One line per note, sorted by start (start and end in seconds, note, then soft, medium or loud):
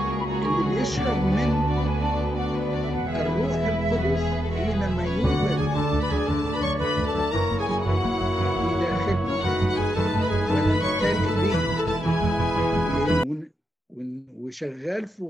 0.00 0.93 C#2 medium
0.00 0.11 F#3 soft
0.00 0.93 A#3 medium
0.00 0.10 F#4 soft
0.00 0.94 F#4 medium
0.00 0.18 C#6 medium
0.09 0.28 G#3 soft
0.09 0.27 G#4 soft
0.09 0.27 A#4 soft
0.19 0.23 B5 medium
0.26 0.44 F#3 soft
0.26 0.44 F#4 soft
0.26 0.43 G#4 soft
0.26 0.45 A#5 medium
0.42 0.63 G#3 soft
0.42 0.61 G#4 soft
0.42 0.62 A#4 soft
0.42 0.62 C#6 medium
0.60 0.79 F#4 soft
0.60 0.80 G#4 soft
0.64 0.81 F#3 soft
0.78 0.98 G#3 soft
0.78 0.97 G#4 soft
0.78 0.97 A#4 soft
0.78 0.85 C#5 medium
0.96 3.04 D2 soft
0.96 1.46 D3 medium
0.96 5.01 B3 soft
0.96 1.14 D4 soft
0.96 1.13 F#4 soft
0.96 3.04 F#4 soft
0.96 1.13 D5 soft
0.96 1.22 F#5 medium
1.13 1.33 B3 soft
1.13 1.31 D4 soft
1.13 1.32 B4 soft
1.24 1.32 F#5 medium
1.31 1.50 D4 soft
1.31 1.49 F#4 soft
1.31 1.50 D5 soft
1.31 1.49 G#5 medium
1.49 1.68 B3 soft
1.49 1.67 D4 soft
1.49 1.67 B4 soft
1.49 1.76 A5 medium
1.65 1.84 D4 soft
1.65 1.83 F#4 soft
1.65 1.84 D5 soft
1.77 1.85 B5 medium
1.84 2.03 B3 soft
1.84 2.02 D4 soft
1.84 2.02 B4 soft
1.84 2.02 G#5 medium
2.01 2.20 D4 soft
2.01 2.20 F#4 soft
2.01 2.19 D5 soft
2.01 2.29 A5 medium
2.20 2.38 B3 soft
2.20 2.38 D4 soft
2.20 2.37 B4 soft
2.30 2.38 G#5 medium
2.37 2.54 D4 soft
2.37 2.54 F#4 soft
2.37 2.53 D5 soft
2.37 2.44 F#5 medium
2.55 2.73 B3 soft
2.55 2.73 D4 soft
2.55 2.73 B4 soft
2.55 2.82 D5 medium
2.72 2.91 D4 soft
2.72 2.91 F#4 soft
2.72 2.90 D5 soft
2.82 2.86 E5 soft
2.90 3.08 B3 soft
2.90 3.09 D4 soft
2.90 3.08 B4 soft
2.90 3.09 F#5 medium
3.08 5.02 E1 soft
3.08 5.01 E2 soft
3.08 3.25 G#3 soft
3.08 5.05 G#4 soft
3.08 3.25 G#4 soft
3.08 3.25 E5 soft
3.08 5.05 E5 medium
3.26 3.44 B3 soft
3.26 3.45 E4 soft
3.26 3.44 B4 soft
3.43 3.62 G#3 soft
3.43 3.62 G#4 soft
3.43 3.62 E5 soft
3.61 3.80 B3 soft
3.61 3.86 E4 soft
3.61 3.80 B4 soft
3.80 3.97 G#3 soft
3.80 3.97 E5 soft
3.90 3.98 E4 soft
3.98 4.16 B3 soft
3.98 4.16 F#4 soft
3.98 4.16 B4 soft
4.16 4.34 G#3 soft
4.16 4.43 G#4 soft
4.16 4.34 E5 soft
4.32 4.51 B3 soft
4.32 4.51 B4 soft
4.43 4.52 A4 soft
4.51 4.68 G#3 soft
4.51 4.69 F#4 soft
4.51 4.68 E5 soft
4.70 4.87 B3 soft
4.70 4.97 G#4 soft
4.70 4.88 B4 soft
4.87 5.05 G#3 soft
4.87 5.06 E5 soft
4.96 5.05 A4 soft
5.04 5.23 B3 soft
5.04 5.25 C#4 soft
5.04 5.23 B4 soft
5.04 5.22 C#5 soft
5.04 5.12 C#5 soft
5.22 5.30 D2 medium
5.22 5.31 D2 medium
5.22 5.39 D3 soft
5.22 5.72 D3 medium
5.22 5.73 A3 soft
5.22 5.72 D4 soft
5.22 7.29 D4 soft
5.22 5.50 F#4 medium
5.22 5.73 D5 soft
5.22 5.47 F#5 soft
5.22 5.48 F#5 medium
5.40 5.47 D2 soft
5.40 5.49 D2 soft
5.40 5.47 A3 soft
5.48 5.59 F#4 medium
5.48 5.57 F#5 soft
5.48 5.58 F#5 soft
5.57 5.65 D2 soft
5.57 5.66 D2 soft
5.57 5.65 F#3 soft
5.57 5.67 G#4 soft
5.57 5.64 G#5 medium
5.57 5.75 G#5 soft
5.74 5.83 D2 soft
5.74 5.84 D2 medium
5.74 5.91 D3 soft
5.74 6.27 A3 soft
5.74 6.27 D4 soft
5.74 6.02 A4 medium
5.74 6.27 D5 soft
5.74 6.01 A5 soft
5.74 6.02 A5 soft
5.92 6.00 D2 soft
5.92 6.01 D2 soft
5.92 6.00 A3 soft
6.01 6.11 B4 medium
6.01 6.10 B5 soft
6.01 6.11 B5 soft
6.10 6.17 D2 soft
6.10 6.18 D2 soft
6.10 6.18 F#3 soft
6.10 6.29 G#4 medium
6.10 6.28 G#5 soft
6.10 6.29 G#5 soft
6.26 6.35 D2 medium
6.26 6.36 D2 medium
6.26 6.44 D3 medium
6.26 7.31 A3 soft
6.26 7.31 D4 soft
6.26 6.54 A4 soft
6.26 7.31 D5 soft
6.26 6.53 A5 soft
6.26 6.55 A5 soft
6.45 6.52 D2 soft
6.45 6.53 D2 soft
6.45 6.53 A3 soft
6.54 6.62 B4 medium
6.54 6.63 B5 soft
6.62 6.69 D2 soft
6.62 6.71 D2 soft
6.62 6.70 F#3 soft
6.62 6.79 C#5 medium
6.62 6.70 C#6 soft
6.62 6.71 C#6 soft
6.80 6.87 D2 medium
6.80 6.88 D2 medium
6.80 6.97 D3 soft
6.80 7.06 B4 medium
6.80 7.06 B5 medium
6.80 7.06 B5 soft
6.98 7.05 D2 soft
6.98 7.06 D2 soft
6.98 7.05 A3 soft
7.06 7.13 A4 medium
7.06 7.12 A5 soft
7.06 7.15 A5 soft
7.14 7.23 D2 soft
7.14 7.24 D2 soft
7.14 7.22 F#3 soft
7.14 7.33 A4 medium
7.14 7.32 A5 medium
7.14 7.33 A5 soft
7.31 7.41 F#1 medium
7.31 7.39 F#2 soft
7.31 7.49 E3 soft
7.31 7.84 A#3 soft
7.31 7.85 E4 soft
7.31 9.43 E4 soft
7.31 7.58 A#4 medium
7.31 7.84 C#5 soft
7.31 7.39 A#5 medium
7.31 7.59 A#5 medium
7.50 7.58 F#1 soft
7.50 7.58 F#2 soft
7.50 7.57 A#3 soft
7.59 7.63 G#4 medium
7.59 7.66 G#5 soft
7.59 7.68 G#5 soft
7.67 7.75 F#1 soft
7.67 7.76 F#2 soft
7.67 7.75 F#3 soft
7.67 7.87 G#4 medium
7.67 7.74 G#5 medium
7.67 7.76 G#5 medium
7.85 7.92 F#1 medium
7.85 7.93 F#2 medium
7.85 8.02 E3 soft
7.85 9.41 A#3 soft
7.85 9.41 E4 soft
7.85 9.08 F#4 medium
7.85 9.46 C#5 soft
7.85 9.05 F#5 soft
7.85 9.06 F#5 soft
8.03 8.11 F#1 soft
8.03 8.10 F#2 soft
8.03 8.11 A#3 soft
8.21 8.28 F#1 soft
8.21 8.28 F#2 soft
8.21 8.28 F#3 soft
8.38 8.46 F#1 medium
8.38 8.45 F#2 medium
8.38 8.55 E3 medium
8.55 8.63 F#1 soft
8.55 8.62 F#2 soft
8.55 8.64 A#3 soft
8.73 8.80 F#1 soft
8.73 8.80 F#2 soft
8.73 8.80 F#3 soft
8.90 8.98 F#1 medium
8.90 8.97 F#2 medium
8.90 9.08 E3 soft
9.08 9.16 F#1 soft
9.08 9.15 F#2 soft
9.08 9.15 A#3 soft
9.25 9.33 F#1 soft
9.25 9.33 F#2 soft
9.25 9.33 F#3 soft
9.25 9.35 C#4 medium
9.25 9.42 C#5 medium
9.25 9.43 C#5 medium
9.42 9.51 F#1 medium
9.42 9.50 F#2 medium
9.42 9.60 D#3 medium
9.42 9.94 A3 soft
9.42 9.94 D#4 soft
9.42 11.48 D#4 soft
9.42 9.69 F#4 medium
9.42 9.96 B4 soft
9.42 9.67 F#5 medium
9.42 9.68 F#5 medium
9.61 9.69 F#1 soft
9.61 9.68 F#2 soft
9.61 9.68 A3 soft
9.69 9.80 F#4 medium
9.69 9.78 F#5 medium
9.69 9.78 F#5 soft
9.77 9.86 F#1 soft
9.77 9.85 F#2 soft
9.77 9.86 F#3 soft
9.77 9.95 G#4 medium
9.77 9.95 G#5 medium
9.77 9.96 G#5 medium
9.94 10.04 F#1 medium
9.94 10.03 F#2 medium
9.94 10.12 D#3 soft
9.94 10.45 A3 medium
9.94 10.46 D#4 medium
9.94 10.07 A4 medium
9.94 10.47 B4 soft
9.94 10.21 A5 medium
10.13 10.21 F#1 soft
10.13 10.20 F#2 soft
10.13 10.21 A3 soft
10.21 10.29 B4 medium
10.21 10.30 B5 medium
10.21 10.31 B5 medium
10.29 10.38 F#1 soft
10.29 10.37 F#2 soft
10.29 10.39 F#3 soft
10.29 10.50 G#4 medium
10.29 10.36 G#5 medium
10.29 10.47 G#5 medium
10.46 10.54 F#1 medium
10.46 10.55 F#2 medium
10.46 10.65 D#3 medium
10.46 10.98 A3 soft
10.46 10.99 D#4 medium
10.46 10.75 A4 medium
10.46 11.00 B4 medium
10.46 10.73 A5 soft
10.46 10.75 A5 medium
10.65 10.72 F#1 soft
10.65 10.72 F#2 soft
10.65 10.74 A3 soft
10.72 10.83 B4 medium
10.72 10.82 B5 medium
10.82 10.90 F#1 soft
10.82 10.89 F#2 soft
10.82 10.91 F#3 soft
10.82 11.00 C#5 medium
10.82 10.89 C#6 medium
10.82 11.00 C#6 medium
11.00 11.07 F#1 medium
11.00 11.07 F#2 medium
11.00 11.17 D#3 medium
11.00 11.51 A3 medium
11.00 11.52 D#4 medium
11.00 11.12 B4 medium
11.00 11.37 B4 medium
11.00 11.26 B5 medium
11.17 11.24 F#1 soft
11.17 11.24 F#2 soft
11.17 11.26 A3 soft
11.26 11.35 A4 medium
11.26 11.34 A5 medium
11.26 11.35 A5 medium
11.34 11.42 F#1 soft
11.34 11.41 F#2 soft
11.34 11.43 F#3 medium
11.34 11.52 A4 medium
11.34 11.52 A5 medium
11.34 11.53 A5 medium
11.51 11.59 E1 medium
11.51 11.58 E2 medium
11.51 11.69 E3 medium
11.51 13.23 E4 medium
11.51 12.05 E4 medium
11.51 11.85 B4 soft
11.51 11.65 B4 medium
11.51 11.59 B5 medium
11.51 11.79 B5 medium
11.55 12.05 G#3 medium
11.69 11.76 E1 soft
11.69 11.76 E2 soft
11.69 11.77 G#3 soft
11.78 11.83 A4 medium
11.78 11.81 A5 medium
11.78 11.86 A5 medium
11.87 11.94 E1 soft
11.87 11.94 E2 soft
11.87 11.95 E3 soft
11.87 11.95 A4 medium
11.87 11.94 A5 medium
11.87 12.04 A5 medium
12.04 12.11 E1 medium
12.04 12.11 E2 medium
12.04 12.20 E3 medium
12.04 12.93 G#3 medium
12.04 12.93 E4 medium
12.04 13.06 G#4 medium
12.04 13.04 B4 medium
12.04 13.07 G#5 medium
12.21 12.29 E1 soft
12.21 12.28 E2 soft
12.21 12.28 G#3 soft
12.38 12.46 E1 medium
12.38 12.46 E2 soft
12.38 12.45 E3 medium
12.55 12.63 E1 medium
12.55 12.63 E2 medium
12.55 12.72 E3 medium
12.74 12.81 E1 medium
12.74 12.81 E2 soft
12.74 12.81 G#3 soft
12.91 12.98 E1 soft
12.91 12.98 E2 medium
12.91 12.99 E3 medium
13.07 13.15 E1 medium
13.07 13.16 E2 medium
13.07 13.23 E3 medium
13.07 13.23 G#3 medium
13.07 13.23 E4 medium
13.07 13.23 B4 medium
13.07 13.16 B5 medium
13.07 13.23 B5 medium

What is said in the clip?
اللي بيشرب من الروح القدس حينما يوجد في داخلنا ونمتلئ به وشغال